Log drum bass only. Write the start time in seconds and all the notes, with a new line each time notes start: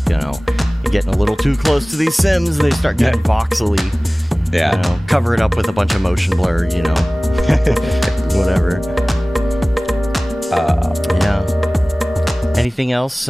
0.07 G#1
0.48 A#1
0.86 G#1
1.39 G#1
2.19 D#2
2.60 D#2
2.99 D#2
3.25 D2
3.66 D#2
3.93 D2
4.05 D#2
4.31 F2
4.72 G2
5.11 F2
5.38 F2
5.52 D#2
5.79 D#2
6.05 C2
6.17 F2
6.32 D#2
6.44 C2
6.85 C2
7.23 C2
7.50 A#1
7.91 C2
8.18 A#1
8.30 C2
8.56 G#1
8.97 A#1
9.36 G#1
9.89 G#1
10.69 D#2
11.10 D#2
11.48 D#2
11.75 D2
12.16 D#2
12.42 D2
12.54 D#2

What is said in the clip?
You know, getting a little too close to these sims, they start getting Yeah. voxely. Yeah. You know, cover it up with a bunch of motion blur. You know, whatever. Uh, Yeah. Anything else?